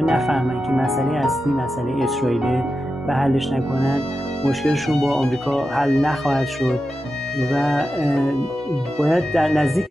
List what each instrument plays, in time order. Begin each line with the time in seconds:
Already playing: grand piano C#3 F#3 C#4 F#4 A#4 C#5 A#5 C#6
0.08 grand piano B1 F#4 F#5
0.29 grand piano F#2
0.48 grand piano F#3
0.67 grand piano B3
0.84 grand piano D#4 G#4 G#5
1.05 grand piano B3
1.23 grand piano E2 A#4 A#5
1.44 grand piano E3
1.64 grand piano G#3
1.83 grand piano C#4
2.01 grand piano G#3 G#4 G#5
2.23 grand piano C#4
2.42 grand piano F#1 F#2 F#4 F#5
2.64 grand piano C#3
2.85 grand piano F#3
3.04 grand piano A#3
3.25 grand piano C#4
3.44 grand piano A#3
3.64 grand piano F#3, violin E5
3.84 grand piano C#3
4.04 grand piano F#3
4.25 grand piano A#3
4.45 grand piano C#4, violin G#5
4.66 grand piano A#3
4.85 grand piano B1, violin F#5
5.22 grand piano D#4 B4, violin G#5
5.33 violin F#5
5.43 violin E5
5.52 violin F#5
5.59 grand piano D#4 B4, violin D#5
5.95 grand piano C#2
6.32 grand piano E4 A#4
6.68 grand piano C#4 E4 A#4, violin C#5
6.90 violin E5
7.04 grand piano B1, violin D#5
7.41 grand piano F#4 B4
7.78 grand piano D#4 F#4 B4, violin E5
8.13 grand piano D#4 F#4 B4, violin B4
8.49 grand piano F#4 B4
8.85 grand piano D#4 F#4 B4, violin E5
9.21 grand piano G#1, violin D#5
9.57 grand piano G#4 B4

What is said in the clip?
نفهمن که مسئله اصلی مسئله اسرائیل و حلش نکنن مشکلشون با آمریکا حل نخواهد شد و باید در نزدیک